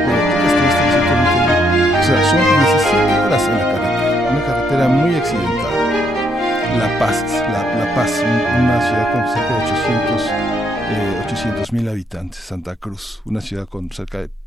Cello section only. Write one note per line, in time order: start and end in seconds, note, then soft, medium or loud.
0.08 1.22 D4 loud
1.24 1.32 F4 loud
1.47 1.55 D#4 medium
1.70 1.92 F4 loud
1.93 2.01 G4 loud
2.15 2.23 A#4 loud
2.38 2.60 C5 loud
2.61 2.83 A#4 loud
2.84 3.07 G#4 loud
3.07 3.15 G4 medium
3.29 3.53 F4 medium
3.53 3.61 D#4 medium
3.77 4.24 D#4 medium
4.26 4.85 D4 medium
4.87 4.98 D#4 medium
4.98 5.10 F4 medium
5.11 5.22 G4 medium
5.21 5.33 G#4 medium
5.34 5.46 C5 medium
5.45 5.57 A#4 medium
5.58 5.69 C5 medium
5.68 5.92 A#4 medium
5.92 6.15 G#4 medium
6.15 6.23 G4 medium
6.38 6.61 F4 medium
6.61 6.84 D#4 medium
6.84 7.07 G4 medium
7.07 7.15 F4 medium
7.31 7.53 D#4 medium
7.54 9.10 D4 medium
9.36 9.44 A#4 medium
9.59 9.81 G4 medium
9.82 9.90 G#4 medium
10.04 10.12 G4 medium
10.27 10.51 F4 medium
10.51 10.75 D#4 medium
10.75 10.99 G4 medium
11.00 11.25 F4 medium
11.24 11.65 D#4 medium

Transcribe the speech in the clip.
Bueno, tú que estuviste recientemente allá, o sea, son 17 horas en la carretera, una carretera muy accidentada. La Paz, La, Paz, un- una ciudad con cerca de 800 mil habitantes, Santa Cruz, una ciudad con cerca de